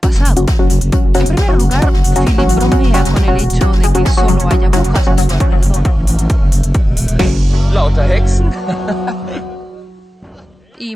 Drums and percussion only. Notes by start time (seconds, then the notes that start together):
0.03 kick, closed hi-hat
0.15 snare
0.25 closed hi-hat, open hi-hat
0.37 closed hi-hat
0.48 kick, snare, closed hi-hat
0.70 closed hi-hat, open hi-hat
0.81 closed hi-hat
0.92 kick, closed hi-hat
1.14 snare, closed hi-hat, open hi-hat
1.26 closed hi-hat
1.37 kick, snare, closed hi-hat
1.60 closed hi-hat, open hi-hat
1.71 snare, closed hi-hat
1.82 kick, closed hi-hat, open hi-hat
1.94 snare
2.04 closed hi-hat, open hi-hat
2.16 closed hi-hat
2.27 kick, snare, closed hi-hat
2.38 snare
2.49 closed hi-hat, open hi-hat
2.60 snare, closed hi-hat
2.72 kick, closed hi-hat
2.83 snare
2.94 snare, closed hi-hat, open hi-hat
3.05 snare, closed hi-hat
3.16 kick, snare, closed hi-hat
3.39 closed hi-hat, open hi-hat
3.50 closed hi-hat
3.61 kick, closed hi-hat
3.72 snare
3.83 closed hi-hat, open hi-hat
3.95 closed hi-hat
4.05 kick, snare, closed hi-hat
4.28 closed hi-hat, open hi-hat
4.40 closed hi-hat
4.51 kick, closed hi-hat
4.72 snare, closed hi-hat, open hi-hat
4.84 closed hi-hat
4.95 kick, snare, closed hi-hat
5.17 closed hi-hat, open hi-hat
5.29 snare, closed hi-hat
5.40 kick, closed hi-hat
5.63 open hi-hat
5.74 closed hi-hat
5.85 kick, closed hi-hat
6.07 open hi-hat
6.19 closed hi-hat
6.30 kick, closed hi-hat
6.52 open hi-hat
6.63 closed hi-hat
6.74 kick, closed hi-hat
6.97 open hi-hat
7.08 closed hi-hat
7.19 kick, snare, crash